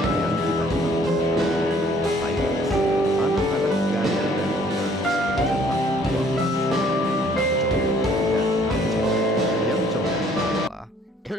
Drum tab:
HH |o-o-o-o-o-o-o-o-|o-o-o-o-o-o-o-o-|o-o-o-o-o-o-o-o-|o-o-o-o-o-o-----|
SD |--------o-------|--------o-----o-|--------o-------|------o-o---oooo|
BD |o---o---------o-|o---o-----------|o---o---------o-|o---o-----------|